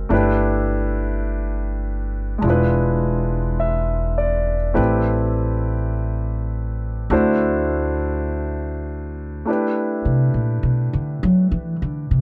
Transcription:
0.00 0.11 G#3 soft
0.00 0.11 C4 soft
0.00 0.11 D#4 soft
0.00 0.11 F#4 soft
0.00 0.12 A#4 soft
0.09 2.40 G1 medium
0.09 2.43 A3 soft
0.09 2.40 D4 soft
0.09 2.42 E4 soft
0.09 2.45 G4 soft
0.13 2.45 B4 medium
2.38 4.73 E1 medium
2.38 4.75 G#3 soft
2.38 4.77 D4 soft
2.44 4.73 E4 soft
2.44 4.80 F4 soft
2.50 4.74 B4 soft
3.60 4.55 E5 soft
4.18 5.03 D5 soft
4.74 7.07 A1 medium
4.74 7.09 A3 soft
4.74 7.10 C4 soft
4.74 7.10 E4 soft
4.74 7.11 G4 soft
4.74 7.11 B4 soft
7.10 9.43 D2 medium
7.10 9.44 A3 soft
7.10 9.46 D4 soft
7.10 9.46 E4 soft
7.10 9.47 F#4 soft
7.10 9.48 C5 medium
9.46 12.21 A3 soft
9.46 12.21 D4 soft
9.46 12.21 E4 soft
9.46 12.21 G4 soft
9.50 12.21 B4 soft
10.05 10.33 C3 medium
10.34 10.58 A#2 medium
10.63 10.93 B2 medium
10.93 11.22 D3 medium
11.23 11.51 F#3 medium
11.52 11.75 E3 medium
11.82 12.10 D3 medium
12.11 12.21 C3 medium

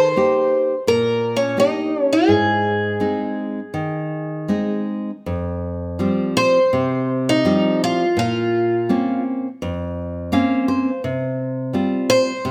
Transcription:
0.00 0.14 D#3 medium
0.00 0.83 C5 loud
0.16 0.73 A#3 medium
0.16 0.73 D#4 soft
0.16 0.73 G4 medium
0.87 1.56 A#2 medium
0.87 1.36 A#4 loud
1.36 1.59 C#4 medium
1.57 2.14 A#3 soft
1.57 2.14 D#4 soft
1.57 2.02 D#4 medium
1.57 2.15 G4 medium
2.02 2.14 C#4 medium
2.13 4.46 G#4 medium
2.28 2.98 G#2 medium
3.00 3.59 G#3 soft
3.00 3.59 C4 soft
3.00 3.59 D#4 soft
3.74 4.47 D#3 medium
4.48 5.10 G#3 soft
4.48 5.10 C4 soft
4.48 5.10 D#4 medium
5.26 5.98 F2 medium
5.99 6.58 F3 soft
5.99 6.58 G3 soft
5.99 6.58 C4 medium
6.37 7.31 C5 loud
6.73 7.44 C3 medium
7.29 7.83 D#4 medium
7.45 8.03 F3 medium
7.45 8.04 G3 medium
7.45 8.04 C4 medium
7.84 8.17 F4 medium
8.17 8.87 A#2 medium
8.17 9.22 F4 medium
8.89 9.47 A#3 soft
8.89 9.47 C4 soft
8.89 9.47 C#4 medium
9.62 10.31 F2 medium
10.32 10.89 A#3 medium
10.32 10.89 C4 medium
10.32 10.90 C#4 medium
10.32 10.66 F5 medium
10.68 11.01 C5 medium
11.04 11.72 C3 medium
11.73 12.30 G3 soft
11.73 12.31 C4 soft
11.73 12.31 F4 medium
12.10 12.51 C5 loud
12.45 12.51 C3 medium

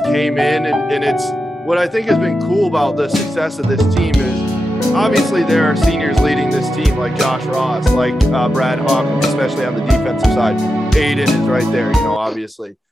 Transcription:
0.04 1.04 B2 soft
0.04 1.04 D3 soft
0.04 0.38 D4 medium
0.04 0.41 D5 medium
0.39 0.72 F#4 medium
0.39 0.75 F#5 medium
0.73 1.06 G4 medium
0.73 1.09 G5 medium
1.07 2.07 F#4 soft
1.07 2.06 F#5 medium
2.09 4.09 A2 soft
2.09 4.10 E3 soft
2.09 4.10 B3 soft
2.09 2.74 E4 medium
2.09 2.73 E5 medium
2.77 2.86 D4 soft
2.77 2.84 D5 medium
3.11 3.85 C#4 soft
3.11 3.84 C#5 soft
3.11 snare soft
3.63 mid tom soft
3.78 4.78 A3 soft
3.78 4.84 A4 medium
3.78 mid tom medium
3.97 floor tom medium
4.13 4.58 A2 soft
4.13 6.16 E3 medium
4.13 4.59 F#3 soft
4.13 6.16 A3 medium
4.13 4.59 C#4 soft
4.13 6.16 C#4 medium
4.13 8.18 F#4 medium
4.13 kick loud
4.13 crash medium
4.48 closed hi-hat soft
4.80 5.07 B3 soft
4.80 5.09 B4 medium
4.80 closed hi-hat medium
5.07 5.15 C5 medium
5.15 5.48 C#4 medium
5.15 5.85 C#5 medium
5.15 cross-stick medium
5.15 closed hi-hat medium
5.49 5.80 A2 soft
5.49 5.80 F#3 soft
5.49 5.80 C#4 soft
5.49 closed hi-hat soft
5.82 6.15 E4 medium
5.82 6.18 E5 medium
5.82 kick medium
5.82 closed hi-hat medium
6.16 8.17 B2 soft
6.16 8.20 D#3 medium
6.16 8.17 F#3 soft
6.16 8.20 F#3 medium
6.16 8.19 B3 medium
6.16 8.17 D#4 medium
6.16 7.50 F#4 medium
6.16 7.49 F#5 medium
6.16 kick loud
6.16 closed hi-hat medium
6.51 closed hi-hat soft
6.85 kick medium
6.85 closed hi-hat medium
7.19 cross-stick medium
7.19 closed hi-hat medium
7.53 closed hi-hat soft
7.86 8.79 B3 medium
7.86 8.84 B4 medium
7.86 kick medium
7.86 closed hi-hat medium
8.21 10.23 D3 medium
8.21 10.21 E3 soft
8.21 10.23 G#3 medium
8.21 10.21 G#3 soft
8.21 10.23 B3 medium
8.21 9.22 D4 medium
8.21 10.23 E4 medium
8.21 kick medium
8.21 closed hi-hat medium
8.54 closed hi-hat soft
8.80 8.88 D5 soft
8.87 9.21 C#4 soft
8.87 9.19 C#5 medium
8.87 closed hi-hat medium
9.21 9.87 D4 medium
9.21 9.86 D5 medium
9.21 cross-stick loud
9.21 closed hi-hat medium
9.56 closed hi-hat soft
9.89 10.23 E4 medium
9.89 10.21 E5 medium
9.89 kick medium
9.89 closed hi-hat medium
10.23 11.22 A2 soft
10.23 12.16 A2 medium
10.23 11.23 F#3 soft
10.23 11.26 F#3 medium
10.23 11.23 A3 medium
10.23 11.26 D4 medium
10.23 11.26 F#4 medium
10.23 11.57 F#4 medium
10.23 11.56 F#5 medium
10.23 kick medium
10.23 closed hi-hat medium
10.58 closed hi-hat soft
10.92 kick medium
10.92 closed hi-hat medium
11.26 11.71 A2 soft
11.26 12.16 E3 medium
11.26 11.72 E3 soft
11.26 12.16 C#4 medium
11.26 11.72 C#4 medium
11.26 12.16 E4 medium
11.26 cross-stick loud
11.26 closed hi-hat medium
11.60 closed hi-hat soft
11.94 12.16 A#4 medium
11.94 12.16 A#5 loud
11.94 kick medium
11.94 closed hi-hat medium

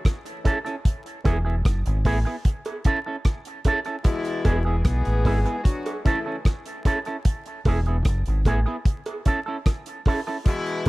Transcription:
0.05 kick loud
0.05 cross-stick loud
0.05 closed hi-hat medium
0.26 closed hi-hat medium
0.44 0.57 C#4 medium
0.44 0.57 E4 loud
0.44 0.58 A4 loud
0.44 kick medium
0.44 closed hi-hat medium
0.44 cowbell medium
0.65 0.75 C#4 medium
0.65 0.75 E4 medium
0.65 0.74 A4 medium
0.65 closed hi-hat soft
0.85 kick loud
0.85 closed hi-hat medium
1.06 closed hi-hat soft
1.24 1.61 E1 medium
1.24 1.37 B3 medium
1.24 1.38 E4 medium
1.24 1.38 G#4 medium
1.24 kick loud
1.24 closed hi-hat medium
1.24 cowbell medium
1.45 1.55 B3 medium
1.45 1.55 E4 medium
1.45 1.54 G#4 medium
1.65 1.84 F#1 medium
1.65 kick loud
1.65 cross-stick loud
1.65 closed hi-hat loud
1.86 2.04 G#1 medium
1.86 closed hi-hat medium
2.05 2.24 A1 medium
2.05 2.17 B3 medium
2.05 2.18 E4 medium
2.05 2.18 G#4 loud
2.05 kick medium
2.05 open hi-hat medium
2.05 cowbell medium
2.25 2.36 B3 soft
2.25 2.35 E4 medium
2.25 2.35 G#4 medium
2.45 kick loud
2.45 closed hi-hat loud
2.65 closed hi-hat soft
2.65 cowbell medium
2.84 2.98 C#4 medium
2.84 2.98 E4 loud
2.84 2.99 A4 medium
2.84 kick medium
2.84 closed hi-hat medium
3.06 3.16 C#4 medium
3.06 3.16 E4 medium
3.06 3.15 A4 medium
3.25 kick loud
3.25 cross-stick medium
3.25 closed hi-hat medium
3.45 closed hi-hat medium
3.65 3.78 C#4 medium
3.65 3.78 E4 medium
3.65 3.79 A4 loud
3.65 kick medium
3.65 closed hi-hat medium
3.65 cowbell medium
3.85 3.96 C#4 medium
3.85 3.96 E4 medium
3.85 3.95 A4 medium
3.85 closed hi-hat soft
4.04 4.62 B2 loud
4.04 4.62 E3 loud
4.04 4.62 G#3 loud
4.04 4.62 E4 loud
4.04 kick loud
4.04 closed hi-hat loud
4.25 closed hi-hat soft
4.44 4.81 E1 medium
4.44 4.57 B3 medium
4.44 4.58 E4 medium
4.44 4.58 G#4 medium
4.44 kick medium
4.44 closed hi-hat medium
4.44 cowbell medium
4.65 4.81 E3 medium
4.65 4.81 G#3 medium
4.65 4.81 B3 medium
4.65 4.76 B3 soft
4.65 4.75 E4 soft
4.65 4.81 G#4 medium
4.65 4.75 G#4 medium
4.84 5.04 B1 medium
4.84 5.61 E3 medium
4.84 5.61 G#3 medium
4.84 5.61 B3 medium
4.84 5.61 G#4 loud
4.84 kick loud
4.84 cross-stick loud
4.84 closed hi-hat loud
5.05 5.24 A1 medium
5.05 closed hi-hat medium
5.25 5.44 G#1 medium
5.25 5.38 B3 medium
5.25 5.38 E4 medium
5.25 5.39 G#4 medium
5.25 kick medium
5.25 open hi-hat medium
5.25 cowbell medium
5.45 5.56 B3 medium
5.45 5.55 E4 soft
5.45 5.55 G#4 medium
5.45 closed hi-hat soft
5.64 5.97 F#3 medium
5.64 5.97 D4 medium
5.64 5.96 F#4 medium
5.64 kick loud
5.64 closed hi-hat loud
5.86 closed hi-hat soft
5.86 cowbell medium
6.05 6.37 C#3 medium
6.05 6.37 E3 medium
6.05 6.37 A3 medium
6.05 6.18 C#4 medium
6.05 6.37 E4 medium
6.05 6.18 E4 medium
6.05 6.19 A4 medium
6.05 kick medium
6.05 closed hi-hat medium
6.26 6.36 C#4 soft
6.26 6.36 E4 medium
6.26 6.35 A4 medium
6.45 kick medium
6.45 cross-stick medium
6.45 closed hi-hat medium
6.66 closed hi-hat medium
6.85 6.98 C#4 medium
6.85 6.98 E4 medium
6.85 6.99 A4 loud
6.85 kick medium
6.85 closed hi-hat medium
6.85 cowbell medium
7.05 7.16 C#4 medium
7.05 7.16 E4 medium
7.05 7.16 A4 medium
7.05 closed hi-hat soft
7.25 kick loud
7.25 closed hi-hat loud
7.46 closed hi-hat soft
7.65 8.02 E1 medium
7.65 7.79 B3 medium
7.65 7.79 E4 medium
7.65 7.79 G#4 medium
7.65 kick medium
7.65 open hi-hat medium
7.65 cowbell medium
7.86 7.97 B3 medium
7.86 7.96 E4 medium
7.86 7.96 G#4 medium
7.86 closed hi-hat soft
8.05 8.24 F#1 medium
8.05 kick loud
8.05 cross-stick loud
8.05 closed hi-hat loud
8.26 8.45 G#1 medium
8.26 closed hi-hat soft
8.45 8.64 A1 medium
8.45 8.59 B3 medium
8.45 8.59 E4 medium
8.45 8.59 G#4 medium
8.45 kick medium
8.45 closed hi-hat medium
8.45 cowbell medium
8.66 8.76 B3 medium
8.66 8.76 E4 medium
8.66 8.75 G#4 medium
8.85 kick loud
8.85 closed hi-hat loud
9.06 closed hi-hat soft
9.06 cowbell medium
9.25 9.38 C#4 medium
9.25 9.39 E4 medium
9.25 9.39 A4 medium
9.25 kick medium
9.25 closed hi-hat medium
9.46 9.57 C#4 medium
9.46 9.57 E4 medium
9.46 9.56 A4 medium
9.66 kick medium
9.66 cross-stick loud
9.66 closed hi-hat medium
9.86 closed hi-hat medium
10.05 10.19 C#4 medium
10.05 10.20 E4 medium
10.05 10.20 A4 medium
10.05 kick medium
10.05 open hi-hat medium
10.05 cowbell medium
10.27 10.37 C#4 medium
10.27 10.37 E4 medium
10.27 10.36 A4 medium
10.46 10.89 B2 loud
10.46 10.89 E3 loud
10.46 10.89 G#3 loud
10.46 10.89 E4 loud
10.46 kick loud
10.46 closed hi-hat loud
10.66 closed hi-hat soft
10.85 closed hi-hat medium

